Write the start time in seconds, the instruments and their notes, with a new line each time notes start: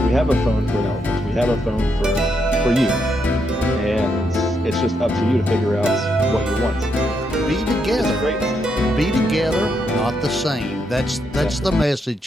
Already playing: upright bass B1
0.30 upright bass A1, steel-string acoustic guitar D3 F3 C4 D4 A4
0.67 upright bass G1, steel-string acoustic guitar D3 F3 B3 D4 G4
1.04 upright bass G1, steel-string acoustic guitar D3 F3 B3 D4 G4
1.40 upright bass F1, steel-string acoustic guitar D3 F3 B3 D4 G4
1.77 upright bass E1, steel-string acoustic guitar E3 B3 D4 G#4
2.02 accordion B4, steel-string acoustic guitar D5
2.15 steel-string acoustic guitar E3 B3 D4 G#4 E5, accordion B4
2.51 steel-string acoustic guitar E3 B3 D4 G#4 D5, accordion B4
2.75 accordion C5, steel-string acoustic guitar E5
2.87 upright bass C2, steel-string acoustic guitar C3 G3 B3 E4 G4 D5, accordion B4
3.23 upright bass D2, steel-string acoustic guitar C3 G3 B3 E4 G4
3.48 accordion G4, steel-string acoustic guitar C5
3.61 upright bass E2, steel-string acoustic guitar C3 G3 B3 E4 G4
3.97 upright bass F2, steel-string acoustic guitar F3 C4 E4 A4
4.34 steel-string acoustic guitar F3 C4 E4 A4
4.71 steel-string acoustic guitar F3 C4 E4 A4
5.08 upright bass G2, steel-string acoustic guitar D3 F3 B3 D4 G4
5.46 steel-string acoustic guitar D3 F3 B3 D4 G4
5.83 steel-string acoustic guitar D3 F3 B3 D4 G4 E5, accordion B4
6.18 upright bass C2, steel-string acoustic guitar C3 G3 B3 E4 G4 C5, accordion G4
6.43 accordion G4, steel-string acoustic guitar B4
6.56 steel-string acoustic guitar C3 G3 B3 E4 G4
6.79 accordion F4, steel-string acoustic guitar A4
6.93 steel-string acoustic guitar C3 G3 B3 E4 G4 C5, accordion G4
7.29 upright bass G#1, steel-string acoustic guitar D#3 G#3 C4 D#4 G#4, accordion D#4
7.33 steel-string acoustic guitar A#4
7.66 steel-string acoustic guitar D#3 G#3 C4 D#4 G#4, accordion D#4
7.70 steel-string acoustic guitar G#4
8.03 steel-string acoustic guitar D#3 G#3 C4 D#4 G#4 D#5, accordion C5
8.39 upright bass F#1, steel-string acoustic guitar C3 F#3 A3 D4 F#4 C5, accordion A4
8.64 accordion F#4, steel-string acoustic guitar B4
8.76 upright bass B1, steel-string acoustic guitar C3 F#3 A3 D4 F#4
9.01 accordion F#4, steel-string acoustic guitar A4
9.13 upright bass A1, steel-string acoustic guitar C3 F#3 A3 D4 F#4 C5, accordion A4
9.50 upright bass G1, steel-string acoustic guitar D3 F3 B3 D4 G4 B4, accordion G4
9.87 steel-string acoustic guitar D3 F3 B3 D4 G4 D5, accordion B4
10.25 steel-string acoustic guitar D3 F3 B3 D4 G4
10.60 upright bass G1, steel-string acoustic guitar D3 G3 B3 D4 G4
10.96 upright bass C2, steel-string acoustic guitar D3 G3 B3 D4 G4
11.33 upright bass B1, steel-string acoustic guitar D3 G3 B3 D4 G4
11.71 upright bass A1, steel-string acoustic guitar E3 A3 C4 E4 B4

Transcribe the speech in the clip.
we have a phone for an elephant, we have a phone for for you, and it's just up to you to figure out what you want. Yeah. Be together It's together. great. Be together, not the same. That's that's the message